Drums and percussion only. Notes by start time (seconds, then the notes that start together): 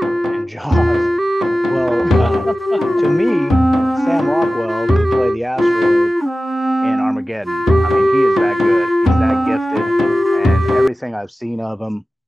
0.02 tombak tek, frame drum
0.24 tombak tek, frame drum
0.71 tombak dum, frame drum
0.94 tombak tek, frame drum
1.18 tombak ka
1.41 tombak tek, frame drum
1.64 tombak tek, frame drum
1.77 tombak ka
1.88 tombak tek
2.00 tombak ka
2.10 tombak dum, frame drum
2.34 tombak tek, frame drum
2.81 tombak tek, frame drum
3.05 tombak tek, frame drum
3.50 frame drum, tombak dum
3.73 tombak tek, frame drum
4.19 tombak tek, frame drum
4.42 tombak tek, frame drum
4.89 frame drum, tombak dum
5.12 tombak tek, frame drum
5.58 tombak tek, frame drum
5.82 tombak tek, frame drum
7.67 frame drum, tombak dum
7.91 tombak tek, frame drum
8.36 tombak tek, frame drum
8.60 tombak tek, frame drum
9.06 tombak dum, frame drum
9.30 tombak tek
9.76 tombak tek, frame drum
9.99 tombak tek, frame drum
10.45 frame drum, tombak dum
10.68 tombak tek, frame drum